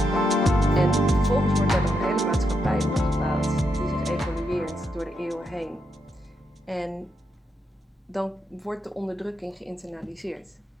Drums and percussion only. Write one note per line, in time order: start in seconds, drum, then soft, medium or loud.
0.00 shaker soft
0.31 shaker medium
0.46 kick loud
0.46 shaker medium
0.62 shaker soft
0.77 low conga medium
0.93 shaker medium
1.09 kick medium
1.09 shaker medium
1.24 shaker soft
1.56 shaker medium
1.71 kick loud
1.71 clap medium
1.71 low conga medium
1.71 shaker medium
1.87 shaker soft
2.18 shaker medium
2.34 kick loud
2.34 shaker medium
2.50 shaker soft
2.65 low conga medium
2.81 shaker medium
2.96 kick loud
2.96 shaker soft
3.12 shaker soft
3.43 shaker medium
3.58 kick loud
3.58 low conga medium
3.58 shaker medium
3.74 shaker soft
4.06 shaker medium
4.21 kick loud
4.21 clap medium
4.21 shaker medium
4.37 shaker soft
4.52 low conga medium
4.68 shaker medium
4.83 kick loud
4.83 shaker medium
5.00 shaker soft
5.31 shaker medium
5.46 kick loud
5.46 low conga medium
5.46 shaker soft
5.62 shaker soft
5.93 shaker medium
6.09 kick medium
6.09 shaker soft
6.24 shaker soft
6.40 low conga medium
6.56 shaker medium
6.71 kick medium
6.71 clap medium
6.71 shaker medium
6.87 shaker soft
7.18 shaker medium
7.33 kick loud
7.33 low conga medium
7.33 shaker soft
7.50 shaker soft
7.81 shaker medium